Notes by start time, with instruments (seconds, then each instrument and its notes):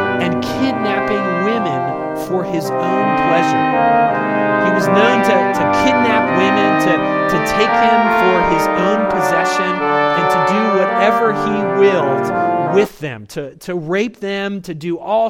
Already playing: trombone G3, trumpet D4 B4
0.05 bass trombone B2
0.41 bass trombone C3, trombone D#3, trumpet G4 C5
0.81 trombone G#3
1.16 trombone G3
1.52 trombone F3
1.88 trombone D#3
2.26 trombone G3
2.63 bass trombone C3, trombone C4, trumpet D#4 D#5
3.00 bass trombone D3
3.36 bass trombone D#3
3.73 bass trombone D3, trombone A#3
4.08 bass trombone C3, trombone G#3, trumpet D#4 C5
4.46 bass trombone C3
4.81 bass trombone B2, trombone G3, trumpet G4 D5
5.54 bass trombone G2, trombone D4, trumpet F4 D5
5.90 bass trombone B2
6.24 bass trombone C3, trombone C4, trumpet D#4 D#5
6.61 bass trombone D#3
6.96 trombone G3, trumpet G4 D5
7.32 trombone A3
7.68 trombone A#3, trumpet A#4
8.03 trombone A3, trumpet F4
8.37 trombone G3, trumpet D#4
8.73 trombone G3
9.08 trombone F#3, trumpet D4 D5
9.80 trombone D3, trumpet A4 D5
10.15 trombone F#3
10.53 trombone G3, trumpet G4
10.88 trombone A#3
11.22 bass trombone D3, trombone G3, trumpet D4
11.61 bass trombone C3
11.97 bass trombone A#2, trumpet F4
12.31 bass trombone A2, trombone F3
12.67 bass trombone C3, trombone D#3, trumpet D#4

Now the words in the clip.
and kidnapping women for his own pleasure. He was known to, to kidnap women, to, to take him for his own possession, and to do whatever he willed with them, to, to rape them, to do all